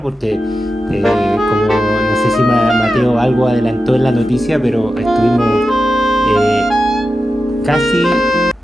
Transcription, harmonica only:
1.04 A#3 D4 F4
1.37 G#4
1.69 G4 A4 C5
2.35 D#5
2.69 F5
5.04 F4
5.38 G#4
5.70 C5
6.37 F5
6.70 G#5
7.72 A#4
8.04 C5

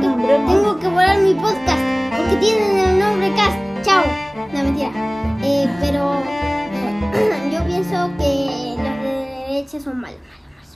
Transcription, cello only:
0.04 A3
0.18 A3
0.64 G3
0.78 E3
1.07 E3
1.51 C4
2.11 A#3
2.57 A3
2.73 G3
3.76 A#3
3.91 D4
4.35 A3
4.49 G3
4.79 A3
4.94 A3
5.39 G3
5.54 F3
6.12 C4
6.26 D4
6.70 G3
6.84 G#3
7.14 G#3
7.29 G3
7.59 F3
8.77 D3

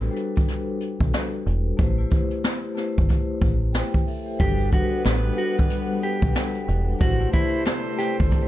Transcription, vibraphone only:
Already playing: G3 D4 F#4 A4 B4
0.11 G3 D4 F#4 A4 B4
1.77 A3 E4 G4 B4 C5
1.98 A3 E4 G4 B4 C5
2.75 A3 E4 G4 B4 C5
3.72 C5 G5
4.07 A4 E5
4.26 G4 C5
4.39 G3 D4 F#4 A4 B4
4.57 G3 D4 F#4 A4 B4
5.33 G3 D4 A4 B4 F#5
6.99 A3 E4 G4 B4 C5
7.20 A3 E4 G4 B4 C5
7.97 A3 E4 G4 B4 C5

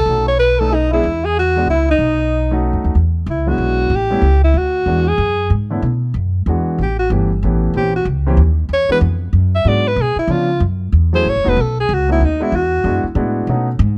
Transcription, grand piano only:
0.08 A3 C#4 D#4 F#4
0.60 A3 C#4 D#4 A4
0.93 G#3 B3 D4 G#4
1.56 G#3 B3 D4 F#4
2.51 A3 C#4 D#4 F#4
3.47 F#3 G#3 B3 D4 E4
4.10 G3 A3 B3 C#4 E4
4.86 E3 G#3 B3 D4 F#4
5.70 D3 A3 B3 C#4 E4
6.47 E3 G#3 B3 D4 F#4
7.11 E3 A3 B3 C#4 G4
7.44 E3 A3 B3 C#4 G4
7.76 E3 A#3 C4 C#4 G4
8.26 E3 A#3 C4 C#4 G4
8.89 E3 G#3 B3 D4 F#4
9.65 F#3 G#3 B3 D4 F#4
10.29 F3 B3 C#4 D4 F4
11.13 F#3 A3 C#4 E4 G#4
11.44 A3 B3 C#4 D#4 F#4
12.09 A3 B3 C#4 D#4 F#4
12.40 G#3 B3 D4 E4 F#4
12.84 G#3 B3 D4 E4 F#4
13.15 G#3 B3 D4 E4 F#4
13.49 A3 B3 C#4 D#4 F#4

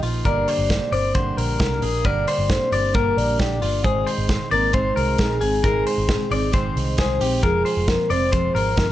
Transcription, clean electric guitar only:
0.03 F4
0.25 A#4
0.48 C5
0.93 D5
1.15 C5
1.37 A#4
1.82 G#4
2.05 A#4
2.28 C5
2.73 D5
2.95 A#4
3.39 G4
3.62 F4
3.84 G#4
4.07 C5
4.51 D5
4.74 C5
4.96 A#4
5.41 G#4
5.64 A#4
5.87 C5
6.32 D5
6.54 C5
6.98 G#4
7.21 G4
7.43 A#4
7.65 C5
8.10 D5
8.32 C5
8.55 A#4

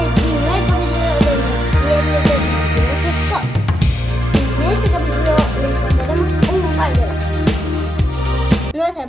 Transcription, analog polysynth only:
Already playing: A#3 D4 F4 A#4 D5
0.43 A#3 D4 F4 A#4 D5
1.21 A#3 D4 F4 A#4 D5
1.73 A#3 D#4 G4 A#4 D#5
2.51 A#3 D#4 G4 A#4 D#5

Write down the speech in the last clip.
el primer capítulo del noticiero de Ridiculous Scott. En este capítulo les contaremos un par de noticias. Nuestra